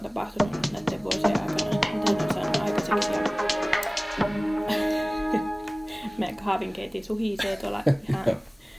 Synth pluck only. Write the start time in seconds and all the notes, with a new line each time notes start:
0.40 G#3
0.87 G#3
1.24 G#3
1.72 G#3
2.06 G#3
2.54 G#3
2.91 G#3
3.38 G#3
3.73 G#3
4.21 G#3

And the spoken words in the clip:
tapahtunut nyt näiden vuosien aikana, mitä ne on saanut aikaiseksi. Ja meidän kahvinkeiti suhisee tuolla ihan